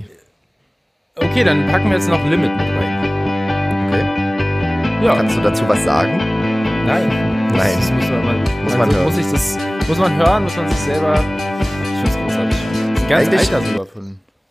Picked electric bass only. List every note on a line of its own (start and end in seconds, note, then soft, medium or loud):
1.22 1.43 G1 medium
1.45 1.66 G2 medium
1.68 1.89 G1 medium
1.91 2.11 G2 medium
2.13 2.24 G1 medium
2.36 2.46 G2 medium
2.58 2.79 G1 medium
2.79 3.01 G2 medium
3.02 3.24 G1 medium
3.26 3.47 G2 medium
3.49 3.70 G1 medium
3.71 3.92 G2 medium
3.95 4.05 G1 medium
4.17 4.28 G2 medium
4.39 4.60 G1 medium
4.62 4.82 E2 medium
4.84 5.05 A1 medium
5.07 5.27 A2 medium
5.29 5.50 A1 medium
5.53 5.73 A2 medium
5.75 5.85 A1 medium
5.97 6.08 A2 medium
6.20 6.41 A1 medium
6.43 6.63 A2 medium
6.64 6.85 A1 medium
6.87 7.08 A2 medium
7.10 7.30 A1 medium
7.32 7.53 A2 medium
7.55 7.65 A1 medium
7.78 7.98 B1 medium
8.00 8.21 A1 medium
8.22 8.43 G1 medium
8.46 8.66 G1 medium
8.68 8.88 G2 medium
8.91 9.11 G1 medium
9.13 9.33 G2 medium
9.36 9.46 G1 medium
9.57 9.68 G2 medium
9.81 10.01 G1 medium
10.01 10.22 G2 medium
10.26 10.46 G1 medium
10.46 10.67 G2 medium
10.71 10.91 G1 medium
10.93 11.14 G2 medium
11.16 11.26 G1 medium
11.39 11.49 G2 medium
11.62 11.82 G1 medium
11.82 12.03 G2 medium
12.06 12.26 A1 medium
12.28 12.48 A2 medium
12.52 12.72 A1 medium
12.74 12.94 A2 medium
12.97 13.07 A1 medium
13.19 13.29 A2 medium
13.42 13.62 A1 medium
13.64 13.78 A2 medium